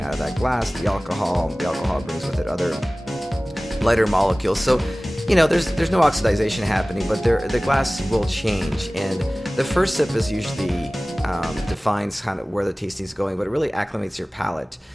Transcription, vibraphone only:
0, 0, Header, 1, 2, 480
1, 0, Start_track
1, 0, Key_signature, 6, "major"
1, 0, Tempo, 491803
1, 1316, Time_signature, 4, 2, 24, 8
1, 11462, End_track
2, 0, Start_track
2, 0, Title_t, "Vibraphone"
2, 0, Program_c, 0, 11
2, 0, Note_on_c, 0, 78, 103
2, 317, Note_off_c, 0, 78, 0
2, 837, Note_on_c, 0, 71, 87
2, 1321, Note_on_c, 0, 73, 99
2, 1331, Note_off_c, 0, 71, 0
2, 2271, Note_on_c, 0, 75, 102
2, 2307, Note_off_c, 0, 73, 0
2, 2757, Note_on_c, 0, 77, 112
2, 2768, Note_off_c, 0, 75, 0
2, 3240, Note_on_c, 0, 73, 98
2, 3251, Note_off_c, 0, 77, 0
2, 4159, Note_off_c, 0, 73, 0
2, 4682, Note_on_c, 0, 70, 89
2, 5165, Note_on_c, 0, 73, 97
2, 5173, Note_off_c, 0, 70, 0
2, 6119, Note_on_c, 0, 75, 98
2, 6149, Note_off_c, 0, 73, 0
2, 6610, Note_on_c, 0, 77, 110
2, 6612, Note_off_c, 0, 75, 0
2, 7026, Note_on_c, 0, 80, 80
2, 7035, Note_off_c, 0, 77, 0
2, 7081, Note_off_c, 0, 80, 0
2, 7091, Note_on_c, 0, 78, 111
2, 8004, Note_off_c, 0, 78, 0
2, 8516, Note_on_c, 0, 70, 90
2, 8992, Note_on_c, 0, 73, 97
2, 9010, Note_off_c, 0, 70, 0
2, 9915, Note_off_c, 0, 73, 0
2, 9959, Note_on_c, 0, 75, 98
2, 10447, Note_on_c, 0, 77, 109
2, 10452, Note_off_c, 0, 75, 0
2, 10920, Note_on_c, 0, 78, 108
2, 10936, Note_off_c, 0, 77, 0
2, 11462, Note_off_c, 0, 78, 0
2, 11462, End_track
0, 0, End_of_file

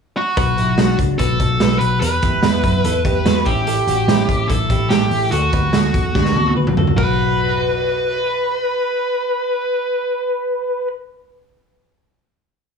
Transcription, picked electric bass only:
0, 0, Header, 1, 2, 480
1, 0, Start_track
1, 0, Key_signature, 2, "minor"
1, 0, Tempo, 412655
1, 436, Time_signature, 4, 2, 24, 8
1, 14862, End_track
2, 0, Start_track
2, 0, Title_t, "Picked electric bass"
2, 0, Program_c, 0, 34
2, 432, Note_on_c, 0, 35, 91
2, 629, Note_off_c, 0, 35, 0
2, 672, Note_on_c, 0, 35, 79
2, 869, Note_off_c, 0, 35, 0
2, 910, Note_on_c, 0, 35, 82
2, 1108, Note_off_c, 0, 35, 0
2, 1144, Note_on_c, 0, 37, 64
2, 1344, Note_off_c, 0, 37, 0
2, 1389, Note_on_c, 0, 35, 84
2, 1586, Note_off_c, 0, 35, 0
2, 1625, Note_on_c, 0, 35, 92
2, 1824, Note_off_c, 0, 35, 0
2, 1867, Note_on_c, 0, 35, 88
2, 2065, Note_off_c, 0, 35, 0
2, 2104, Note_on_c, 0, 35, 80
2, 2303, Note_off_c, 0, 35, 0
2, 2342, Note_on_c, 0, 40, 79
2, 2542, Note_off_c, 0, 40, 0
2, 2589, Note_on_c, 0, 40, 83
2, 2785, Note_off_c, 0, 40, 0
2, 2824, Note_on_c, 0, 40, 84
2, 3022, Note_off_c, 0, 40, 0
2, 3066, Note_on_c, 0, 42, 63
2, 3264, Note_off_c, 0, 42, 0
2, 3305, Note_on_c, 0, 40, 85
2, 3503, Note_off_c, 0, 40, 0
2, 3543, Note_on_c, 0, 40, 84
2, 3742, Note_off_c, 0, 40, 0
2, 3785, Note_on_c, 0, 40, 86
2, 3984, Note_off_c, 0, 40, 0
2, 4027, Note_on_c, 0, 33, 78
2, 4422, Note_off_c, 0, 33, 0
2, 4504, Note_on_c, 0, 33, 82
2, 4704, Note_off_c, 0, 33, 0
2, 4743, Note_on_c, 0, 33, 84
2, 4943, Note_off_c, 0, 33, 0
2, 4988, Note_on_c, 0, 33, 74
2, 5187, Note_off_c, 0, 33, 0
2, 5228, Note_on_c, 0, 33, 87
2, 5427, Note_off_c, 0, 33, 0
2, 5465, Note_on_c, 0, 33, 92
2, 5666, Note_off_c, 0, 33, 0
2, 5700, Note_on_c, 0, 33, 91
2, 5903, Note_off_c, 0, 33, 0
2, 5943, Note_on_c, 0, 33, 82
2, 6146, Note_off_c, 0, 33, 0
2, 6183, Note_on_c, 0, 38, 87
2, 6386, Note_off_c, 0, 38, 0
2, 6433, Note_on_c, 0, 38, 88
2, 6632, Note_off_c, 0, 38, 0
2, 6664, Note_on_c, 0, 38, 89
2, 6868, Note_off_c, 0, 38, 0
2, 6906, Note_on_c, 0, 40, 73
2, 7109, Note_off_c, 0, 40, 0
2, 7152, Note_on_c, 0, 38, 96
2, 7353, Note_off_c, 0, 38, 0
2, 7393, Note_on_c, 0, 38, 84
2, 7594, Note_off_c, 0, 38, 0
2, 7636, Note_on_c, 0, 38, 84
2, 7836, Note_off_c, 0, 38, 0
2, 7878, Note_on_c, 0, 38, 75
2, 8078, Note_off_c, 0, 38, 0
2, 8114, Note_on_c, 0, 35, 79
2, 12654, Note_off_c, 0, 35, 0
2, 14862, End_track
0, 0, End_of_file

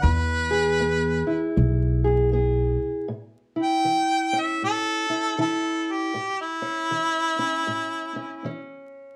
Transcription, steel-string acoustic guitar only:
0, 0, Header, 1, 2, 480
1, 0, Start_track
1, 0, Key_signature, 3, "major"
1, 0, Tempo, 765306
1, 23, Time_signature, 4, 2, 24, 8
1, 5745, End_track
2, 0, Start_track
2, 0, Title_t, "Steel-string acoustic guitar"
2, 0, Program_c, 0, 25
2, 27, Note_on_c, 0, 52, 65
2, 317, Note_on_c, 0, 68, 67
2, 465, Note_off_c, 0, 52, 0
2, 503, Note_on_c, 0, 59, 66
2, 795, Note_on_c, 0, 64, 56
2, 943, Note_off_c, 0, 59, 0
2, 980, Note_on_c, 0, 47, 59
2, 1272, Note_off_c, 0, 68, 0
2, 1281, Note_on_c, 0, 68, 61
2, 1421, Note_off_c, 0, 47, 0
2, 1455, Note_off_c, 0, 68, 0
2, 1455, Note_on_c, 0, 59, 68
2, 1463, Note_on_c, 0, 68, 65
2, 1898, Note_off_c, 0, 59, 0
2, 1916, Note_off_c, 0, 64, 0
2, 1917, Note_off_c, 0, 68, 0
2, 1933, Note_on_c, 0, 45, 71
2, 2233, Note_on_c, 0, 64, 60
2, 2377, Note_off_c, 0, 45, 0
2, 2412, Note_on_c, 0, 52, 59
2, 2715, Note_on_c, 0, 61, 60
2, 2857, Note_off_c, 0, 52, 0
2, 2899, Note_on_c, 0, 45, 62
2, 3189, Note_off_c, 0, 64, 0
2, 3196, Note_on_c, 0, 64, 61
2, 3341, Note_off_c, 0, 45, 0
2, 3373, Note_off_c, 0, 64, 0
2, 3376, Note_on_c, 0, 52, 78
2, 3380, Note_on_c, 0, 64, 70
2, 3820, Note_off_c, 0, 52, 0
2, 3837, Note_off_c, 0, 64, 0
2, 3839, Note_off_c, 0, 61, 0
2, 3851, Note_on_c, 0, 45, 74
2, 4151, Note_on_c, 0, 61, 57
2, 4299, Note_off_c, 0, 45, 0
2, 4334, Note_on_c, 0, 52, 63
2, 4626, Note_off_c, 0, 61, 0
2, 4633, Note_on_c, 0, 61, 65
2, 4781, Note_off_c, 0, 52, 0
2, 4811, Note_on_c, 0, 45, 64
2, 5110, Note_off_c, 0, 61, 0
2, 5118, Note_on_c, 0, 61, 53
2, 5261, Note_off_c, 0, 45, 0
2, 5296, Note_off_c, 0, 61, 0
2, 5297, Note_on_c, 0, 52, 68
2, 5303, Note_on_c, 0, 61, 69
2, 5745, Note_off_c, 0, 52, 0
2, 5745, Note_off_c, 0, 61, 0
2, 5745, End_track
0, 0, End_of_file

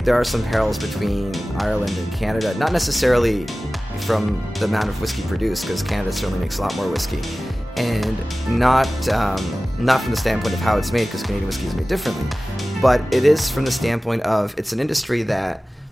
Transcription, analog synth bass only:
0, 0, Header, 1, 2, 480
1, 0, Start_track
1, 0, Tempo, 535714
1, 963, Time_signature, 4, 2, 24, 8
1, 12459, End_track
2, 0, Start_track
2, 0, Title_t, "Analog synth bass"
2, 0, Program_c, 0, 38
2, 0, Note_on_c, 0, 26, 81
2, 210, Note_off_c, 0, 26, 0
2, 240, Note_on_c, 0, 26, 104
2, 443, Note_off_c, 0, 26, 0
2, 480, Note_on_c, 0, 38, 100
2, 816, Note_off_c, 0, 38, 0
2, 852, Note_on_c, 0, 43, 94
2, 942, Note_off_c, 0, 43, 0
2, 960, Note_on_c, 0, 29, 101
2, 1070, Note_off_c, 0, 29, 0
2, 1335, Note_on_c, 0, 36, 84
2, 1423, Note_off_c, 0, 36, 0
2, 1574, Note_on_c, 0, 41, 78
2, 2131, Note_off_c, 0, 41, 0
2, 2640, Note_on_c, 0, 36, 96
2, 2750, Note_off_c, 0, 36, 0
2, 2771, Note_on_c, 0, 29, 96
2, 2861, Note_off_c, 0, 29, 0
2, 2878, Note_on_c, 0, 31, 103
2, 2989, Note_off_c, 0, 31, 0
2, 3255, Note_on_c, 0, 38, 86
2, 3343, Note_off_c, 0, 38, 0
2, 3493, Note_on_c, 0, 43, 81
2, 4051, Note_off_c, 0, 43, 0
2, 4081, Note_on_c, 0, 43, 102
2, 4283, Note_off_c, 0, 43, 0
2, 4320, Note_on_c, 0, 36, 99
2, 4656, Note_off_c, 0, 36, 0
2, 4695, Note_on_c, 0, 40, 94
2, 4783, Note_off_c, 0, 40, 0
2, 4801, Note_on_c, 0, 36, 101
2, 4911, Note_off_c, 0, 36, 0
2, 5177, Note_on_c, 0, 31, 86
2, 5264, Note_off_c, 0, 31, 0
2, 5415, Note_on_c, 0, 31, 81
2, 5971, Note_off_c, 0, 31, 0
2, 6373, Note_on_c, 0, 31, 90
2, 6462, Note_off_c, 0, 31, 0
2, 6481, Note_on_c, 0, 40, 92
2, 6591, Note_off_c, 0, 40, 0
2, 6720, Note_on_c, 0, 38, 98
2, 6830, Note_off_c, 0, 38, 0
2, 7091, Note_on_c, 0, 33, 87
2, 7181, Note_off_c, 0, 33, 0
2, 7332, Note_on_c, 0, 26, 81
2, 7890, Note_off_c, 0, 26, 0
2, 7920, Note_on_c, 0, 26, 103
2, 8123, Note_off_c, 0, 26, 0
2, 8159, Note_on_c, 0, 38, 99
2, 8496, Note_off_c, 0, 38, 0
2, 8535, Note_on_c, 0, 43, 95
2, 8623, Note_off_c, 0, 43, 0
2, 8639, Note_on_c, 0, 29, 104
2, 8750, Note_off_c, 0, 29, 0
2, 9014, Note_on_c, 0, 36, 86
2, 9103, Note_off_c, 0, 36, 0
2, 9253, Note_on_c, 0, 41, 80
2, 9810, Note_off_c, 0, 41, 0
2, 10321, Note_on_c, 0, 36, 95
2, 10431, Note_off_c, 0, 36, 0
2, 10454, Note_on_c, 0, 29, 95
2, 10543, Note_off_c, 0, 29, 0
2, 10560, Note_on_c, 0, 31, 104
2, 10670, Note_off_c, 0, 31, 0
2, 10935, Note_on_c, 0, 38, 86
2, 11023, Note_off_c, 0, 38, 0
2, 11174, Note_on_c, 0, 43, 80
2, 11731, Note_off_c, 0, 43, 0
2, 11763, Note_on_c, 0, 43, 99
2, 11964, Note_off_c, 0, 43, 0
2, 12000, Note_on_c, 0, 36, 100
2, 12336, Note_off_c, 0, 36, 0
2, 12375, Note_on_c, 0, 40, 95
2, 12459, Note_off_c, 0, 40, 0
2, 12459, End_track
0, 0, End_of_file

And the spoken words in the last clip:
There are some parallels between Ireland and Canada, not necessarily from the amount of whiskey produced, because Canada certainly makes a lot more whiskey, and not um, not from the standpoint of how it's made, because Canadian whiskey is made differently, but it is from the standpoint of it's an industry that